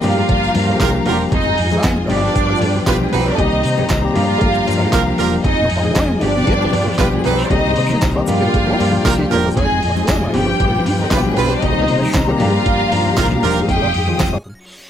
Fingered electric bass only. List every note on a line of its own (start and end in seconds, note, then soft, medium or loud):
0.04 0.21 G2 loud
0.30 0.47 G1 loud
0.55 0.72 G2 loud
0.81 0.98 C2 loud
1.07 1.24 E1 medium
1.33 1.41 F1 loud
1.46 1.54 F1 loud
1.59 1.76 F2 medium
1.85 2.01 F1 loud
2.10 2.27 G1 loud
2.36 2.53 G1 loud
2.62 2.79 G2 loud
2.87 3.04 B1 loud
3.13 3.30 B1 loud
3.39 3.48 C2 loud
3.53 3.61 C2 medium
3.65 3.82 C3 medium
3.90 4.07 C2 loud
4.16 4.33 G2 loud
4.42 4.59 G1 loud
4.68 4.85 G2 medium
4.93 5.10 C2 loud
5.20 5.36 E1 loud
5.45 5.54 F1 loud
5.59 5.67 F1 medium
5.71 5.88 F2 medium
5.96 6.13 F1 medium
6.23 6.39 G1 loud
6.48 6.65 G1 loud
6.74 6.91 G2 medium
6.99 7.16 B1 medium
7.25 7.42 B1 medium
7.51 7.60 C2 loud
7.65 7.73 C2 loud
7.77 7.94 C3 loud
8.03 8.20 C2 loud
8.29 8.46 G2 loud
8.55 8.71 G1 loud
8.81 8.97 G2 loud
9.06 9.23 C2 loud
9.32 9.48 E1 medium
9.57 9.66 F1 loud
9.72 9.79 F1 loud
9.84 10.00 F2 medium
10.09 10.26 F1 loud
10.35 10.52 G1 loud
10.60 10.77 G1 loud
10.87 11.03 G2 medium
11.11 11.28 B1 loud
11.38 11.55 B1 medium
11.63 11.72 C2 loud
11.77 11.85 C2 loud
11.89 12.06 C3 medium
12.15 12.32 C2 loud
12.41 12.58 G2 loud
12.66 12.83 G1 loud
12.93 13.09 G2 loud
13.17 13.34 C2 loud
13.43 13.60 E1 loud
13.69 13.78 F1 loud
13.83 13.91 F1 loud
13.95 14.12 F2 medium
14.20 14.37 F1 loud